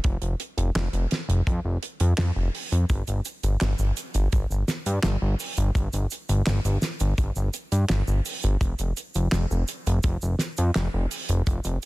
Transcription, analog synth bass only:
0.05 0.17 F1 loud
0.22 0.35 F1 medium
0.57 0.71 F1 medium
0.75 0.88 F1 loud
0.93 1.06 F1 medium
1.29 1.42 F1 medium
1.47 1.60 F2 loud
1.65 1.78 F1 medium
2.01 2.14 F2 medium
2.18 2.31 F2 loud
2.36 2.49 F1 medium
2.72 2.85 F2 medium
2.90 3.03 G1 loud
3.08 3.21 G1 medium
3.43 3.56 G1 medium
3.61 3.74 G1 loud
3.79 3.92 G1 medium
4.15 4.28 G1 medium
4.33 4.46 G1 loud
4.50 4.64 G1 medium
4.86 4.99 G2 medium
5.04 5.17 G1 loud
5.22 5.35 G1 medium
5.58 5.71 G1 medium
5.75 5.88 G1 loud
5.93 6.06 G1 medium
6.29 6.42 G1 medium
6.47 6.60 G1 loud
6.65 6.78 G1 medium
7.01 7.14 G1 medium
7.18 7.31 G1 loud
7.36 7.49 G1 medium
7.72 7.85 G2 medium
7.90 8.03 G1 loud
8.08 8.21 G1 medium
8.44 8.57 G1 medium
8.61 8.74 F1 loud
8.80 8.92 F1 medium
9.15 9.28 F1 medium
9.33 9.46 F1 loud
9.51 9.64 F1 medium
9.87 9.99 F1 medium
10.04 10.17 F1 loud
10.23 10.35 F1 medium
10.58 10.71 F2 medium
10.76 10.89 F1 loud
10.94 11.07 F1 medium
11.29 11.42 F1 medium
11.47 11.60 F1 loud
11.65 11.78 F1 medium

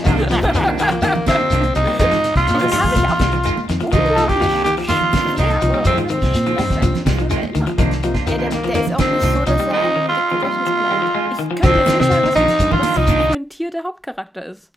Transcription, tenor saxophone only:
0.80 1.02 A#3 medium
1.03 1.25 A#3 medium
1.28 1.72 C4 medium
1.75 1.98 D#4 medium
1.99 2.33 D#4 loud
2.37 2.70 F4 medium
2.72 3.64 F4 loud
3.92 4.30 D#4 loud
4.28 4.63 G4 loud
4.64 4.75 G4 medium
4.89 5.34 F4 loud
5.39 5.83 D#4 medium
5.87 5.97 C4 medium
6.11 7.02 C4 medium
8.53 8.74 A#3 medium
8.75 8.85 A#3 medium
9.00 9.44 C4 medium
9.46 9.69 D#4 medium
9.73 10.05 D#4 loud
10.09 10.41 F4 medium
10.44 11.36 F4 loud
11.64 11.97 C4 loud
12.00 12.33 C4 medium
12.35 12.69 D#4 loud
12.73 12.99 F4 loud
12.97 13.35 D#4 loud

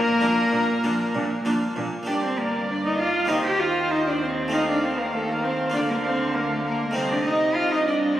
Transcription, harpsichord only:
0.00 0.18 A#2 medium
0.21 0.49 A#2 medium
0.21 0.66 A#3 soft
0.21 0.66 D4 medium
0.21 0.66 F4 medium
0.52 0.80 A#2 medium
0.84 1.12 A#2 medium
0.84 1.28 A#3 medium
0.84 1.29 D4 medium
0.84 1.29 F4 medium
1.15 1.43 A#2 medium
1.45 1.73 A#2 medium
1.45 1.90 A#3 medium
1.45 1.90 D4 medium
1.45 1.91 F4 medium
1.76 2.05 A#2 medium
2.03 3.24 A#3 soft
2.03 3.25 D4 soft
2.03 3.26 G4 soft
2.08 3.27 G2 soft
3.25 4.46 A#3 soft
3.25 4.47 C4 soft
3.25 4.48 G4 soft
3.30 5.70 D#3 soft
4.48 5.68 A3 soft
4.48 5.69 C4 soft
4.48 5.69 F4 soft
5.70 6.90 A#3 soft
5.70 6.90 F4 soft
5.74 6.92 D3 soft
6.91 8.20 A3 soft
6.91 8.20 C4 soft
6.91 8.20 D#4 soft
6.96 8.20 C3 soft

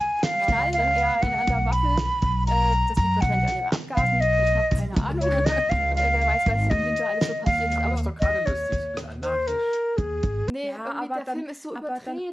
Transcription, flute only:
0.00 0.25 G#5 medium
0.23 0.72 F5 loud
0.73 1.24 F5 loud
1.22 1.74 F#5 medium
1.72 2.46 B5 medium
2.47 2.93 A#5 loud
2.96 3.22 A#5 medium
3.21 3.69 F#5 medium
3.95 4.22 F5 loud
4.20 4.77 D#5 loud
5.21 5.47 C#5 medium
5.45 5.71 D#5 loud
5.70 5.95 F5 loud
5.95 6.71 F5 loud
6.70 7.45 D#5 medium
7.45 7.92 F5 loud
8.20 8.47 D#5 loud
8.46 8.97 C#5 medium
9.22 9.49 C5 medium
9.47 9.98 A#4 medium
9.97 10.49 G#4 medium

